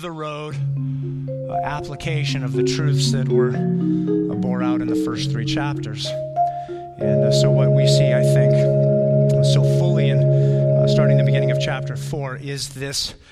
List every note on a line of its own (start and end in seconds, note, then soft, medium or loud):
0.51 1.99 C#3 medium
0.77 1.18 C4 soft
1.03 1.43 F4 soft
1.28 1.68 C5 medium
1.53 1.94 F5 medium
1.78 2.04 F4 medium
2.03 2.77 C#3 medium
2.29 2.53 C4 medium
2.54 2.76 C4 soft
2.54 2.77 F#4 medium
2.79 3.52 C#3 medium
3.05 3.28 A#3 medium
3.30 3.52 A#3 medium
3.30 3.53 F#4 loud
3.54 4.31 F3 medium
3.81 4.06 D#4 medium
4.07 4.31 D#4 medium
4.07 4.31 G#4 medium
4.33 5.13 F#3 medium
4.60 4.87 D#4 medium
4.88 5.13 D#4 medium
4.88 5.14 A4 medium
5.17 6.97 C#3 medium
5.46 5.93 D#4 medium
5.75 6.24 F4 soft
6.05 6.55 D#5 medium
6.36 6.88 F5 medium
6.69 7.00 F4 medium
7.01 7.09 C#3 medium
7.01 7.10 G#3 medium
7.01 7.09 F4 medium
7.01 7.09 G#4 medium
7.01 7.08 C#5 medium
7.01 7.07 D#5 medium
7.07 7.19 C#3 medium
7.07 7.17 G#3 soft
7.07 7.17 F4 soft
7.07 7.16 G#4 medium
7.07 7.15 C#5 soft
7.07 7.13 D#5 soft
7.13 7.23 G#4 medium
7.13 7.21 C#5 soft
7.13 7.19 D#5 medium
7.17 7.29 C#3 medium
7.17 7.25 G#3 soft
7.17 7.26 F4 soft
7.17 7.26 D#5 soft
7.21 7.35 G#3 soft
7.21 7.30 G#4 soft
7.21 7.28 C#5 soft
7.26 7.37 C#3 soft
7.26 7.33 F4 soft
7.26 7.35 C#5 soft
7.26 7.34 D#5 soft
7.30 7.42 F4 medium
7.30 7.36 G#4 medium
7.30 7.40 D#5 soft
7.35 7.46 C#3 medium
7.35 7.42 G#3 soft
7.35 7.43 G#4 medium
7.35 7.42 C#5 soft
7.40 7.51 G#3 soft
7.40 7.50 F4 soft
7.40 7.51 G#4 medium
7.40 7.50 C#5 medium
7.40 7.46 D#5 soft
7.46 7.55 C#3 medium
7.46 7.53 D#5 soft
7.50 7.59 G#3 soft
7.50 7.58 F4 medium
7.50 7.58 G#4 soft
7.50 7.56 C#5 soft
7.50 7.58 D#5 medium
7.55 7.64 C#3 medium
7.55 7.65 F4 soft
7.55 7.66 G#4 medium
7.55 7.63 C#5 medium
7.55 7.65 D#5 soft
7.59 7.68 G#3 soft
7.59 7.69 C#5 soft
7.64 7.73 C#3 medium
7.64 7.73 F4 soft
7.64 7.75 G#4 soft
7.64 7.71 D#5 medium
7.68 7.76 G#3 soft
7.68 7.76 C#5 soft
7.68 7.78 D#5 soft
7.73 7.82 C#3 medium
7.73 7.84 G#3 soft
7.73 7.82 F4 soft
7.73 7.82 G#4 medium
7.73 7.83 C#5 soft
7.78 7.91 C#3 soft
7.78 7.90 F4 medium
7.78 7.89 G#4 medium
7.78 7.85 D#5 medium
7.83 7.91 G#3 soft
7.83 7.90 C#5 medium
7.83 7.92 D#5 soft
7.89 8.00 C#3 medium
7.89 8.00 G#3 soft
7.89 7.98 F4 soft
7.89 7.97 G#4 medium
7.89 7.97 C#5 soft
7.89 7.98 D#5 medium
7.97 8.09 C#3 medium
7.97 8.08 G#3 soft
7.97 8.07 F4 soft
7.97 8.05 G#4 medium
7.97 8.04 C#5 medium
7.97 8.05 D#5 soft
8.04 8.15 F4 soft
8.04 8.13 G#4 medium
8.04 8.10 C#5 soft
8.04 8.11 D#5 soft
8.08 8.19 C#3 medium
8.08 8.16 G#3 soft
8.08 8.17 C#5 soft
8.08 8.18 D#5 soft
8.13 8.26 G#3 soft
8.13 8.23 F4 soft
8.13 8.20 G#4 medium
8.17 8.29 C#3 medium
8.17 8.27 G#4 medium
8.17 8.24 C#5 soft
8.17 8.25 D#5 soft
8.23 8.35 G#3 soft
8.23 8.31 F4 soft
8.23 8.30 C#5 soft
8.23 8.32 D#5 medium
8.27 8.37 C#3 medium
8.27 8.39 F4 medium
8.27 8.34 G#4 soft
8.27 8.37 C#5 soft
8.32 8.43 G#3 soft
8.32 8.40 G#4 medium
8.32 8.39 D#5 medium
8.37 8.47 C#3 soft
8.37 8.48 F4 soft
8.37 8.46 G#4 medium
8.37 8.43 C#5 soft
8.37 8.46 D#5 soft
8.43 8.55 C#3 medium
8.43 8.52 G#3 soft
8.43 8.52 G#4 medium
8.43 8.51 C#5 soft
8.43 8.52 D#5 medium
8.48 8.56 F4 soft
8.48 8.57 C#5 soft
8.52 8.65 C#3 soft
8.52 8.60 G#3 soft
8.52 8.64 F4 soft
8.52 8.59 G#4 medium
8.52 8.59 D#5 soft
8.57 8.68 G#3 soft
8.57 8.66 G#4 medium
8.57 8.66 C#5 soft
8.57 8.66 D#5 medium
8.64 8.75 C#3 medium
8.64 8.72 F4 medium
8.64 8.74 G#4 medium
8.64 8.72 C#5 medium
8.64 8.73 D#5 soft
8.68 8.75 G#3 soft
8.68 8.81 F4 soft
8.72 8.84 C#3 medium
8.72 8.84 G#3 soft
8.72 8.81 G#4 medium
8.72 8.80 C#5 soft
8.72 8.79 D#5 soft
8.79 8.89 F4 soft
8.79 8.89 G#4 medium
8.79 8.86 C#5 soft
8.79 8.86 D#5 soft
8.84 8.93 C#3 medium
8.84 8.91 G#3 soft
8.84 8.93 C#5 soft
8.84 8.93 D#5 medium
8.89 9.02 C#3 medium
8.89 9.00 G#3 soft
8.89 8.98 F4 soft
8.89 8.96 G#4 medium
8.93 9.04 G#4 medium
8.93 9.01 C#5 soft
8.93 8.99 D#5 soft
8.98 9.08 G#3 soft
8.98 9.06 F4 soft
8.98 9.08 C#5 soft
8.98 9.06 D#5 medium
9.02 9.11 C#3 medium
9.02 9.11 G#4 medium
9.06 9.17 G#3 soft
9.06 9.13 F4 soft
9.06 9.14 C#5 medium
9.06 9.13 D#5 soft
9.11 9.20 C#3 medium
9.11 9.22 F4 soft
9.11 9.18 G#4 medium
9.11 9.21 C#5 soft
9.11 9.21 D#5 medium
9.17 9.28 C#3 medium
9.17 9.25 G#3 soft
9.17 9.26 G#4 medium
9.17 9.27 D#5 soft
9.21 9.34 G#3 soft
9.21 9.31 F4 soft
9.21 9.28 C#5 medium
9.26 9.37 C#3 soft
9.26 9.33 G#4 medium
9.26 9.36 C#5 soft
9.26 9.34 D#5 medium
9.31 9.43 G#3 soft
9.31 9.39 F4 medium
9.31 9.41 G#4 medium
9.31 9.40 D#5 soft
9.36 9.47 C#3 medium
9.36 9.47 F4 soft
9.36 9.42 C#5 soft
9.40 9.52 G#3 soft
9.40 9.47 G#4 medium
9.40 9.49 C#5 soft
9.40 9.48 D#5 soft
9.47 9.57 C#3 medium
9.47 9.55 F4 medium
9.47 9.55 G#4 medium
9.47 9.56 C#5 soft
9.47 9.55 D#5 soft
9.52 9.61 G#3 soft
9.52 9.62 F4 soft
9.52 9.62 G#4 medium
9.52 9.63 C#5 soft
9.52 9.61 D#5 medium
9.57 9.67 C#3 medium
9.57 9.68 G#3 soft
9.61 9.70 F4 medium
9.61 9.69 G#4 medium
9.61 9.69 C#5 soft
9.61 9.67 D#5 soft
9.67 9.76 C#3 medium
9.67 9.77 G#3 soft
9.67 9.77 F4 soft
9.67 9.76 G#4 medium
9.67 9.76 C#5 soft
9.67 9.74 D#5 medium
9.74 9.85 C#3 medium
9.74 9.85 G#3 soft
9.74 9.85 F4 soft
9.74 9.83 G#4 medium
9.74 9.83 C#5 soft
9.74 9.80 D#5 soft
9.80 9.90 G#4 soft
9.80 9.90 C#5 soft
9.80 9.87 D#5 soft
9.85 9.95 C#3 soft
9.85 9.94 G#3 soft
9.85 9.94 F4 soft
9.85 9.94 D#5 soft
9.90 10.02 G#3 soft
9.90 9.97 G#4 medium
9.90 9.98 C#5 soft
9.90 10.00 D#5 soft
9.94 10.05 C#3 medium
9.94 10.02 F4 medium
9.94 10.03 G#4 medium
9.94 10.05 C#5 soft
10.00 10.11 G#3 soft
10.00 10.11 F4 soft
10.00 10.10 G#4 medium
10.00 10.06 D#5 soft
10.05 10.14 C#3 medium
10.05 10.12 C#5 medium
10.05 10.12 D#5 soft
10.10 10.19 G#3 soft
10.10 10.20 F4 soft
10.10 10.18 G#4 medium
10.10 10.20 C#5 soft
10.10 10.19 D#5 soft
10.14 10.25 C#3 medium
10.18 10.28 G#3 soft
10.18 10.28 F4 soft
10.18 10.26 G#4 medium
10.18 10.26 C#5 soft
10.18 10.26 D#5 medium
10.25 10.33 C#3 medium
10.25 10.36 G#3 soft
10.25 10.36 F4 medium
10.25 10.33 G#4 medium
10.25 10.33 C#5 soft
10.25 10.33 D#5 soft
10.33 10.43 C#3 medium
10.33 10.45 G#3 soft
10.33 10.44 F4 soft
10.33 10.40 G#4 medium
10.33 10.40 C#5 soft
10.33 10.39 D#5 soft
10.39 10.52 C#3 medium
10.39 10.46 G#4 medium
10.39 10.48 C#5 soft
10.39 10.46 D#5 soft
10.44 10.53 G#3 soft
10.44 10.52 F4 soft
10.44 10.53 G#4 medium
10.44 10.55 C#5 soft
10.44 10.53 D#5 medium
10.52 10.61 C#3 medium
10.52 10.61 G#3 soft
10.52 10.61 F4 medium
10.52 10.60 G#4 medium
10.52 10.62 C#5 soft
10.52 10.60 D#5 soft
10.60 10.70 C#3 medium
10.60 10.70 G#3 soft
10.60 10.70 F4 medium
10.60 10.67 G#4 medium
10.60 10.69 C#5 medium
10.60 10.65 D#5 medium
10.65 10.75 G#4 soft
10.65 10.73 D#5 soft
10.69 10.79 C#3 medium
10.69 10.77 G#3 soft
10.69 10.78 F4 soft
10.69 10.76 C#5 soft
10.69 10.79 D#5 medium
10.75 10.90 C#3 medium
10.75 10.86 G#3 soft
10.75 10.86 F4 soft
10.75 10.82 G#4 medium
10.75 10.83 C#5 soft
10.79 10.89 G#4 medium
10.79 10.90 C#5 soft
10.79 10.85 D#5 soft
10.85 10.96 G#3 soft
10.85 10.95 F4 soft
10.85 10.96 G#4 medium
10.85 10.91 D#5 medium
10.90 10.97 C#3 medium
10.90 10.96 C#5 soft
10.90 10.98 D#5 soft
10.95 11.05 C#3 medium
10.95 11.04 G#3 soft
10.95 11.03 F4 medium
10.95 11.03 G#4 soft
10.95 11.04 C#5 soft
10.95 11.04 D#5 medium
11.03 11.14 C#3 medium
11.03 11.11 G#3 soft
11.03 11.11 F4 soft
11.03 11.10 G#4 medium
11.03 11.12 C#5 medium
11.03 11.11 D#5 soft
11.10 11.23 C#3 medium
11.10 11.20 G#3 soft
11.10 11.19 F4 soft
11.10 11.16 G#4 medium
11.10 11.18 C#5 soft
11.10 11.17 D#5 medium
11.16 11.28 G#3 soft
11.16 11.27 F4 soft
11.16 11.24 G#4 medium
11.16 11.25 C#5 soft
11.16 11.24 D#5 soft
11.23 11.32 C#3 medium
11.23 11.31 G#4 medium
11.23 11.32 C#5 soft
11.23 11.32 D#5 medium
11.27 11.37 G#3 soft
11.27 11.35 F4 soft
11.31 11.40 C#3 soft
11.31 11.43 F4 soft
11.31 11.39 G#4 medium
11.31 11.40 C#5 medium
11.31 11.39 D#5 soft
11.37 11.47 C#3 medium
11.37 11.47 G#3 soft
11.37 11.47 G#4 medium
11.37 11.47 C#5 soft
11.37 11.47 D#5 soft
11.43 11.47 F4 soft